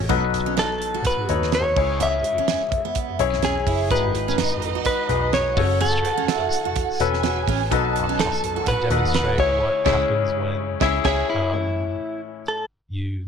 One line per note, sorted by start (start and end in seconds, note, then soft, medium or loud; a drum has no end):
0.00 0.12 C#4 medium
0.00 0.09 F#4 medium
0.00 0.09 A4 medium
0.00 0.11 D#5 loud
0.09 1.14 B1 medium
0.09 0.77 B2 medium
0.09 0.77 F#3 medium
0.09 0.22 B3 loud
0.09 0.78 D#4 medium
0.09 0.78 F#4 medium
0.09 0.78 A4 medium
0.09 0.79 B4 medium
0.09 kick loud
0.09 closed hi-hat medium
0.34 closed hi-hat medium
0.46 0.56 C#4 medium
0.57 0.70 D#4 medium
0.57 1.06 A4 medium
0.57 snare loud
0.57 closed hi-hat medium
0.82 closed hi-hat medium
0.94 1.27 F#4 medium
1.05 1.54 B4 medium
1.05 kick medium
1.05 closed hi-hat loud
1.29 1.73 D#2 medium
1.29 1.76 D#4 medium
1.29 1.76 F#4 medium
1.29 1.77 A4 medium
1.29 1.76 C#5 medium
1.29 closed hi-hat medium
1.42 snare soft
1.52 1.98 C#5 medium
1.52 snare loud
1.52 closed hi-hat medium
1.76 2.21 C#2 loud
1.76 2.44 C#3 medium
1.76 2.44 G#3 medium
1.76 2.53 C#4 medium
1.76 2.54 E4 medium
1.76 2.54 G#4 medium
1.76 2.54 C#5 medium
1.76 kick loud
1.76 crash medium
2.00 2.13 B3 medium
2.00 3.44 E5 loud
2.00 closed hi-hat medium
2.24 closed hi-hat medium
2.38 2.47 C#4 medium
2.48 2.60 C#4 medium
2.48 snare loud
2.48 closed hi-hat medium
2.72 kick loud
2.72 closed hi-hat medium
2.85 3.17 B3 medium
2.95 kick medium
2.95 closed hi-hat loud
3.19 3.64 B1 medium
3.19 3.71 C#4 medium
3.19 3.71 E4 medium
3.19 3.71 G#4 medium
3.19 3.71 C#5 loud
3.19 closed hi-hat medium
3.33 snare soft
3.43 3.56 C#4 medium
3.43 3.91 G#4 medium
3.43 snare loud
3.43 closed hi-hat medium
3.67 3.91 F#1 medium
3.67 3.80 E4 medium
3.67 kick medium
3.67 open hi-hat medium
3.91 4.95 G#1 medium
3.91 4.58 G#2 medium
3.91 4.58 D#3 medium
3.91 4.04 B3 medium
3.91 4.59 D#4 medium
3.91 5.54 D#4 medium
3.91 4.59 F#4 medium
3.91 4.60 G#4 medium
3.91 4.85 B4 medium
3.91 4.60 B4 medium
3.91 5.54 D#5 medium
3.91 kick loud
3.91 closed hi-hat medium
4.15 closed hi-hat medium
4.28 4.38 C#4 medium
4.38 4.51 D#4 medium
4.38 snare loud
4.38 closed hi-hat medium
4.62 closed hi-hat medium
4.75 5.07 F#4 medium
4.85 5.33 B4 medium
4.85 kick medium
4.85 closed hi-hat loud
5.09 5.54 B1 medium
5.09 5.57 D#4 medium
5.09 5.55 F#4 medium
5.09 5.57 G#4 medium
5.09 5.57 B4 medium
5.09 closed hi-hat medium
5.33 5.81 C#5 medium
5.33 snare loud
5.33 closed hi-hat medium
5.56 6.01 F#1 medium
5.56 6.25 C#3 medium
5.56 6.34 C#4 medium
5.56 6.97 F#4 medium
5.56 6.34 F#4 medium
5.56 6.34 A4 medium
5.56 6.34 C#5 medium
5.56 6.97 F#5 medium
5.56 kick loud
5.56 open hi-hat medium
5.81 5.93 B3 medium
5.81 7.20 A4 medium
5.81 closed hi-hat medium
6.05 closed hi-hat medium
6.18 6.28 C#4 medium
6.28 6.41 E4 medium
6.28 snare loud
6.28 closed hi-hat medium
6.53 closed hi-hat medium
6.65 6.98 F#4 medium
6.76 kick medium
6.76 closed hi-hat loud
6.99 7.44 E1 medium
6.99 7.52 C#4 medium
6.99 7.52 F#4 medium
6.99 7.70 G#4 medium
6.99 7.52 A4 medium
6.99 7.52 B4 loud
6.99 7.70 G#5 medium
6.99 closed hi-hat medium
7.14 snare soft
7.23 7.36 F#4 medium
7.23 snare loud
7.23 closed hi-hat medium
7.48 7.70 A1 loud
7.48 7.61 C#4 medium
7.48 kick medium
7.48 open hi-hat medium
7.71 8.76 B1 medium
7.71 8.39 B2 medium
7.71 8.39 F#3 medium
7.71 7.84 B3 medium
7.71 8.40 D#4 medium
7.71 8.40 F#4 medium
7.71 8.40 A4 medium
7.71 8.65 A4 medium
7.71 8.41 B4 medium
7.71 8.65 A5 medium
7.71 kick loud
7.71 closed hi-hat medium
7.96 closed hi-hat medium
8.09 8.19 C#4 medium
8.19 8.32 D#4 medium
8.19 8.68 A4 medium
8.19 snare loud
8.19 closed hi-hat medium
8.44 closed hi-hat medium
8.56 8.88 F#4 medium
8.66 9.37 F#4 medium
8.66 9.14 B4 medium
8.66 9.37 F#5 medium
8.66 kick medium
8.66 closed hi-hat medium
8.90 9.35 D#2 medium
8.90 9.38 D#4 medium
8.90 9.38 F#4 medium
8.90 9.38 A4 medium
8.90 9.38 B4 medium
8.90 closed hi-hat medium
9.14 9.37 B4 medium
9.14 snare loud
9.14 closed hi-hat medium
9.38 9.60 C#2 loud
9.38 9.61 C#3 medium
9.38 9.61 G#3 medium
9.38 9.62 C#4 medium
9.38 9.61 E4 medium
9.38 9.62 E4 medium
9.38 9.62 G#4 medium
9.38 9.63 C#5 medium
9.38 10.78 C#5 loud
9.38 9.61 E5 medium
9.38 kick medium
9.38 crash medium
9.85 10.02 C#2 loud
9.85 10.02 C#3 loud
9.85 10.02 G#3 loud
9.85 10.02 C#4 medium
9.85 10.02 E4 loud
9.85 10.03 G#4 medium
9.85 10.03 C#5 medium
9.85 10.02 E5 loud
9.85 kick medium
9.85 snare medium
9.85 crash medium
10.81 10.98 C#2 medium
10.81 10.98 C#4 medium
10.81 10.97 E4 loud
10.81 10.98 E4 loud
10.81 10.98 G#4 loud
10.81 10.98 C#5 loud
10.81 10.97 E5 loud
10.81 kick loud
10.81 snare loud
11.05 11.21 C#2 medium
11.05 11.22 C#4 medium
11.05 11.21 E4 loud
11.05 11.22 E4 medium
11.05 11.29 G#4 medium
11.05 11.22 G#4 medium
11.05 11.22 C#5 medium
11.05 11.21 E5 loud
11.05 kick loud
11.05 snare loud
11.05 crash medium
11.30 11.52 E4 medium
11.52 12.67 A2 soft
11.52 12.67 E3 soft
11.52 12.21 C#4 medium
11.52 12.21 E4 soft
11.52 12.20 E4 medium
11.52 12.21 A4 soft
11.52 12.21 C#5 medium
12.48 12.67 A4 medium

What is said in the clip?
that we can do that. That's a really important part that we can play in the community to to sort of um, demonstrate that those things are possible and demonstrate what happens when um, you